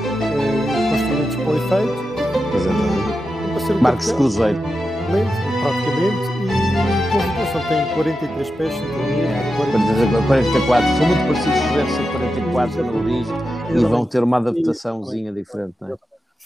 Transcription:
<<
  \new Staff \with { instrumentName = "Violin section" } { \time 3/4 \key a \minor \tempo 4 = 169 e'''2.~ | e'''4 e'''4 d'''4 | d'''2. | b''2 b''8 r8 |
e''8. d''16 e''8. f''16 g''8 a''8 | b''2~ b''8 r8 | a''8. f''16 g''8. a''16 g''8 f''8 | f''4 e''4 r4 |
\key a \major d''8. cis''16 d''8. e''16 fis''8 gis''8 | a''8. fis''16 gis''8. a''16 b''8 cis'''8 | fis''8. e''16 fis''8. gis''16 fis''8 dis''8 | cis''4 b'4. r8 |
a''8 a''8 a''8 a''8 a''8 a''8 | }
  \new Staff \with { instrumentName = "Violin section" } { \time 3/4 \key a \minor c''8 e''8 a''8. g''16 f''8 e''8 | d''8. c''16 b'4. r8 | d''8 c''8 b'8 a'8 g'8 f'8 | e'2~ e'8 r8 |
e'8. d'16 e'8. f'16 g'8 a'8 | b'2~ b'8 r8 | a'8. f'16 g'8. a'16 g'8 f'8 | f'4 e'4 r4 |
\key a \major d'8. cis'16 d'8. e'16 fis'8 gis'8 | a'8. fis'16 gis'8. a'16 b'8 cis''8 | fis'8. e'16 fis'8. gis'16 fis'8 dis'8 | cis'4 b4. r8 |
<a' cis''>8 <a' cis''>8 <a' cis''>8 <a' cis''>8 <a' cis''>8 <a' cis''>8 | }
  \new Staff \with { instrumentName = "Cello section" } { \time 3/4 \key a \minor c'8 e'8 a'8. g'16 f'8 e'8 | d'8. c'16 b4. r8 | d'8 c'8 b8 a8 g8 f8 | e2~ e8 r8 |
r4 a'2 | b'4 g'2~ | g'4 a'4 b'4 | a'4 a'8. g'16 gis'8. a'16 |
\key a \major gis'2. | a'4 fis'4 e'4 | d'2 fis'4 | gis'4 gis'8. fis'16 gis'8. a'16 |
e2. | }
  \new Staff \with { instrumentName = "Viola section" } { \time 3/4 \key a \minor << { a'4 c''4 a'4 | g'4 g'4 g'4 | a'2. | a'2 gis'8 r8 |
e8. d16 e8. f16 g8 a8 | b2~ b8 r8 | r4 c'4 b4 | r4 c'4 b4 |
\key a \major gis8 b8 gis8 b8 gis8 b8 | a8 cis'8 a8 cis'8 a8 cis'8 | b4 b4 bis4 | b4 b4 gis'8 fis'8 |
e'4 cis'8 b8 a8 cis'8 | } \\ { a2.~ | a4 g8 g8 d4 | f2. | e2 e8 r8 |
r2. | r2. | r4 f4 f4 | r4 a4 gis4 |
d8 e8 d8 e8 d8 e8 | a8 e8 a8 e8 a8 e8 | fis4 fis8 gis8 a4 | gis4 gis4 r4 |
r2. | } >> }
  \new Staff \with { instrumentName = "Double bass section" } { \clef bass \time 3/4 \key a \minor a,,2 c,4 | b,,2. | d,2. | e,2~ e,8 r8 |
e,8. d,16 e,8. f,16 g,8 a,8 | b,2~ b,8 r8 | f,,4 r4 d,4 | e,4 r4 e,4 |
\key a \major b,,2. | cis,2. | d,2 dis,4 | e,2~ e,8 r8 |
a,,4 a,,4 a,,4 | }
>>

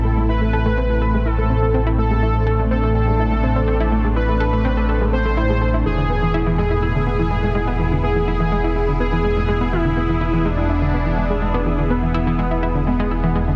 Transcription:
<<
  \new Staff \with { instrumentName = "Analog synth lead" } { \time 4/4 \key a \minor \tempo 4 = 124 a'8 b'2 a'4. | a'4. a'2~ a'8~ | a'8 b'2 c''4. | gis'4. gis'2~ gis'8~ |
gis'8 gis'2 gis'4. | e'4. d'2~ d'8~ | d'8 b2 b4. | }
  \new Staff \with { instrumentName = "Analog synth pad" } { \time 4/4 \key a \minor << { e'1 | d'1~ | d'1 | e'1~ |
e'1~ | e'1~ | e'1 | } \\ { <a c'>1~ | <a c'>1~ | <a c'>1 | <b gis'>1~ |
<b gis'>1~ | <b gis'>1~ | <b gis'>1 | } >> }
  \new Staff \with { instrumentName = "Synth arpeggio sound" } { \time 4/4 \key a \minor a16 gis16 e'16 a16 a'16 a16 c'16 a'16 a'16 gis16 e'16 a16 c'16 c'16 c'16 e'16 | a16 gis16 e'16 a16 a'16 a16 c'16 a'16 a'16 gis16 e'16 a16 c'16 c'16 c'16 e'16 | a16 gis16 e'16 a16 a'16 a16 c'16 a'16 a'16 gis16 c'16 a16 e'16 gis16 a'16 e'16 | e16 d16 b16 e16 e'16 e16 gis16 e'16 e'16 d16 b16 e16 gis16 gis16 gis16 b16 |
e16 d16 b16 e16 e'16 e16 gis16 e'16 e'16 d16 b16 e16 gis16 gis16 gis16 b16 | e16 d16 b16 e16 e'16 e16 gis16 e'16 e'16 d16 b16 e16 gis16 gis16 gis16 b16 | e16 d16 b16 e16 e'16 e16 gis16 e'16 e'16 d16 gis16 gis16 e'16 e16 gis16 d16 | }
  \new Staff \with { instrumentName = "Synth drone" } { \clef bass \time 4/4 \key a \minor <a, a>1~ | <a, a>1~ | <a, a>1~ | <a, a>1~ |
<a, a>1~ | <a, a>1~ | <a, a>1 | }
  \new Staff \with { instrumentName = "Detuned saw bass" } { \clef bass \time 4/4 \key a \minor a,,1~ | a,,1~ | a,,1 | e,,1~ |
e,,1~ | e,,1~ | e,,1 | }
>>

